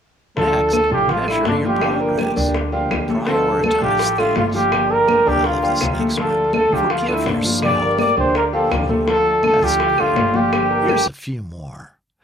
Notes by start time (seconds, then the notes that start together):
0.36 D2 D3 F3 A3 D4 F4 A4, high bongo, high conga
0.55 high conga
0.73 D3 A3 D4 F4 A4, high bongo, high conga, claves
0.91 A1 F3 A3 D4 F4 G4, high conga
1.09 F4, muted steel-string acoustic guitar stroke, high bongo, high conga
1.27 A3 D4 E4 F4 A4, high conga, claves
1.45 G1 D3 A3 D4 F4, high bongo, low bongo, high conga
1.64 F3 F4 G4, high conga
1.82 D3 F3 A#3 D4 G4, high bongo, high conga, claves
2.00 A#3 A#4, high bongo, high conga
2.18 F3 A#3 D4 G4, high bongo, high conga, claves
2.36 D2 F3 A#3 D4 G4 D5, high bongo
2.55 muted steel-string acoustic guitar stroke, high bongo, high conga
2.72 F3 A#3 D4 F4 G4 F5, high bongo, high conga
2.91 D2 F3 A#3 D4 G4, high bongo, low bongo, high conga, claves
3.09 A3 A4, high conga
3.27 D3 F3 A3 D4 F4 A4, high bongo, high conga
3.46 high conga
3.63 D3 A3 D4 F4 A4, high bongo, high conga, claves
3.82 A1 F3 A3 D4 F4 G4, high conga
3.99 muted steel-string acoustic guitar stroke, high bongo, high conga
4.18 A3 D4 F4 A4, high conga, claves
4.36 G1 D3 A3 D4 F4, high bongo, low bongo, high conga
4.54 F3 F4 G4, high conga
4.72 D3 F3 A#3 D4 G4, high bongo, claves
4.90 A#3 A#4, high bongo, high conga
5.08 F3 A#3 D4 G4, high bongo, high conga, claves
5.26 D2 F3 A#3 D4 G4 D5, high bongo
5.44 F4, muted steel-string acoustic guitar stroke, high bongo, high conga
5.62 F3 A#3 D4 F4 G4 F5, high bongo, high conga
5.80 D2 F3 A#3 G4, high bongo, low bongo, high conga, claves
5.99 A3 A4, high conga
6.17 D3 F3 A3 D4 F4 A4, high bongo
6.36 high conga
6.53 D3 A3 D4 F4 A4, high bongo, high conga, claves
6.71 D2 F3 A3 D4 F4 G4, high conga
6.89 F4, muted steel-string acoustic guitar stroke, high bongo, high conga
7.08 A3 D4 E4 F4 A4, high conga, claves
7.25 G1 D3 A3 D4 F4, high bongo, low bongo, high conga
7.44 F3 F4, high conga
7.62 D3 F3 A#3 D4 G4 D5, high bongo, high conga, claves
7.80 A#3 A#4, high bongo, high conga
7.98 F3 A#3 D4 G4 D5, high bongo, high conga, claves
8.17 D2 F3 A#3 D4 G4 C5 D5, high bongo
8.35 A#4, muted steel-string acoustic guitar stroke, high bongo, high conga
8.53 F3 A#3 D4 F4 G4 A4 F5, high bongo, high conga
8.71 D2 F3 A#3 D4 G4, high bongo, low bongo, high conga, claves
8.89 A3 A4, high conga
9.07 D3 F3 A3 D4 F4 A4, high bongo, high conga
9.25 high conga
9.43 D3 A3 D4 F4 A4, high bongo, high conga, claves
9.61 D2 F3 A3 D4 F4 G4, high conga
9.80 muted steel-string acoustic guitar stroke, high bongo, high conga
9.98 A3 D4 F4 A4, high conga, claves
10.16 G1 D3 A3 D4, high bongo, low bongo, high conga
10.34 F3 F4 G4, high conga
10.52 D3 F3 A#3 D4 G4, high bongo, high conga, claves
10.70 A#3 A#4, high bongo, high conga
10.88 F3 D4 G4, high bongo, high conga, claves